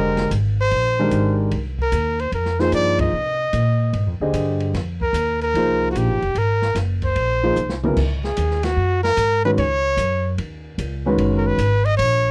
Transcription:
0.00 0.30 F1 medium
0.00 0.29 D3 medium
0.00 0.29 G#3 medium
0.00 0.29 G4 medium
0.00 0.33 A#4 medium
0.00 0.29 C5 medium
0.00 0.29 D#5 medium
0.17 snare soft
0.17 ride soft
0.31 0.70 G#1 medium
0.31 hi-hat pedal medium
0.31 ride medium
0.60 1.36 C5 medium
0.71 1.11 A#1 medium
0.71 ride medium
0.99 1.50 D#3 medium
0.99 1.50 G#3 medium
0.99 1.50 D4 medium
0.99 1.50 G4 medium
0.99 1.50 A#4 medium
1.11 1.51 G#1 medium
1.11 hi-hat pedal medium
1.11 ride medium
1.51 1.91 C2 medium
1.51 ride medium
1.79 2.22 A#4 medium
1.79 kick soft
1.92 2.31 D#2 medium
1.92 hi-hat pedal medium
1.92 ride medium
2.19 2.33 C5 medium
2.19 ride soft
2.32 2.71 F2 medium
2.32 2.62 A#4 medium
2.32 ride medium
2.46 snare soft
2.59 3.11 F3 medium
2.59 3.11 A#3 medium
2.59 3.11 D#4 medium
2.59 3.11 G#4 medium
2.59 2.73 C5 medium
2.59 3.11 C5 medium
2.59 snare soft
2.72 3.12 G2 medium
2.72 2.99 D5 medium
2.72 hi-hat pedal soft
2.72 ride medium
2.99 4.17 D#5 medium
2.99 kick medium
2.99 ride medium
3.13 3.52 C3 medium
3.53 3.92 A#2 medium
3.53 hi-hat pedal medium
3.53 ride medium
3.93 4.07 G#2 medium
3.93 ride soft
4.07 4.20 F2 soft
4.20 4.33 D#2 medium
4.20 4.72 D3 medium
4.20 4.72 G4 medium
4.20 4.72 G#4 medium
4.20 4.72 C5 medium
4.20 4.73 D#5 medium
4.33 4.73 G2 medium
4.33 hi-hat pedal medium
4.33 ride medium
4.60 ride soft
4.74 5.12 F2 medium
4.74 snare soft
4.74 ride medium
5.01 5.39 A#4 medium
5.01 kick soft
5.13 5.53 D#2 medium
5.13 hi-hat pedal medium
5.13 ride medium
5.41 5.87 A#4 medium
5.41 ride soft
5.54 5.94 C2 medium
5.54 6.17 F3 medium
5.54 6.17 A#3 medium
5.54 6.17 D#4 soft
5.54 6.17 G#4 soft
5.54 6.18 C5 medium
5.54 ride medium
5.91 6.08 A#1 medium
5.91 5.99 F#4 medium
5.95 6.39 G4 medium
5.95 hi-hat pedal soft
5.95 ride medium
6.08 6.21 G#1 soft
6.22 6.34 F1 medium
6.22 ride soft
6.35 6.74 G#1 medium
6.35 6.77 A#4 medium
6.35 ride medium
6.62 snare soft
6.75 7.14 F#1 medium
6.75 snare soft
6.75 hi-hat pedal medium
6.75 ride medium
7.02 7.80 C5 medium
7.02 kick soft
7.02 ride soft
7.16 7.55 A#1 medium
7.16 ride medium
7.43 7.55 F3 medium
7.43 7.55 A#3 medium
7.43 7.55 D#4 medium
7.43 7.56 G#4 medium
7.43 7.56 C5 medium
7.56 7.95 C2 medium
7.56 hi-hat pedal medium
7.69 snare soft
7.83 7.95 C#3 medium
7.83 7.96 F#3 medium
7.83 7.96 B3 medium
7.83 7.96 E4 medium
7.83 7.96 A#4 medium
7.83 mid tom medium
7.97 8.36 C#2 medium
7.97 kick medium
7.97 crash medium
8.24 8.66 G#4 medium
8.24 snare soft
8.37 8.76 D#2 medium
8.37 hi-hat pedal medium
8.37 ride medium
8.51 snare soft
8.63 9.03 F#4 medium
8.63 snare soft
8.63 ride medium
8.77 9.16 F#2 medium
9.03 9.41 A#4 loud
9.03 snare soft
9.17 9.56 G#2 medium
9.17 hi-hat pedal medium
9.17 ride medium
9.45 9.56 D#3 medium
9.45 9.57 G#3 medium
9.45 9.57 C#4 medium
9.45 9.57 F#4 medium
9.45 9.51 B4 medium
9.45 9.57 B4 medium
9.57 9.96 C#2 medium
9.57 10.35 C#5 loud
9.57 ride medium
9.97 10.36 F#2 medium
9.97 hi-hat pedal medium
9.97 ride medium
10.38 10.77 D#2 medium
10.38 ride medium
10.78 11.17 C#2 medium
10.78 hi-hat pedal medium
10.78 ride medium
11.06 11.56 D#3 medium
11.06 11.56 G#3 medium
11.06 11.57 C#4 medium
11.06 11.57 F#4 medium
11.06 11.57 B4 medium
11.18 11.57 F#1 medium
11.18 ride medium
11.38 11.48 A#4 medium
11.47 11.87 B4 medium
11.58 11.97 G#1 medium
11.58 hi-hat pedal medium
11.58 ride medium
11.85 11.97 D#5 medium
11.85 ride soft
11.97 12.31 A#1 medium
11.97 12.31 C#5 medium
11.97 ride medium

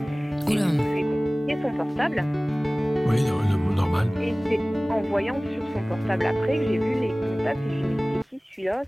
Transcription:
0.07 2.11 D3 medium
0.32 1.36 D4 medium
0.56 1.01 A3 medium
0.79 1.16 A4 medium
1.02 1.95 A3 soft
1.26 2.16 A4 medium
1.50 2.17 F#4 medium
1.73 2.17 D4 soft
1.96 2.17 A3 medium
2.18 3.97 D3 medium
2.34 2.95 F#4 medium
2.49 2.77 A3 medium
2.65 2.88 A4 medium
2.78 3.09 A3 medium
2.96 3.53 F#4 medium
3.10 3.37 A3 medium
3.25 3.84 A4 medium
3.38 3.70 A3 medium
3.54 4.00 F#4 medium
3.71 4.01 A3 medium
3.85 4.00 A4 medium
4.01 5.73 F#2 medium
4.16 4.73 D4 medium
4.30 4.58 A3 medium
4.45 4.70 A4 medium
4.60 4.88 A3 medium
4.75 5.32 D4 medium
4.89 5.17 A3 medium
5.04 5.60 A4 medium
5.19 5.44 A3 medium
5.33 5.77 D4 medium
5.46 5.76 A3 medium
5.61 5.76 A4 medium
5.75 7.48 A2 medium
5.92 6.50 C#4 medium
6.05 6.35 A3 medium
6.21 6.44 A4 medium
6.36 6.65 A3 medium
6.51 7.08 C#4 medium
6.67 6.92 A3 medium
6.81 7.38 A4 medium
6.94 7.21 A3 medium
7.09 7.54 C#4 medium
7.22 7.53 A3 medium
7.39 7.54 A4 medium
7.55 8.22 C#3 medium
7.69 8.22 E4 medium
7.83 8.13 A3 medium
7.99 8.22 A4 medium
8.15 8.22 A3 medium

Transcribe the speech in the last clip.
Et Oula. du coup, je lui ai confisqué son portable. Oui, normal. Et c'est en voyant sur son portable après que j'ai vu les contacts et je me suis dit, mais c'est qui celui-là?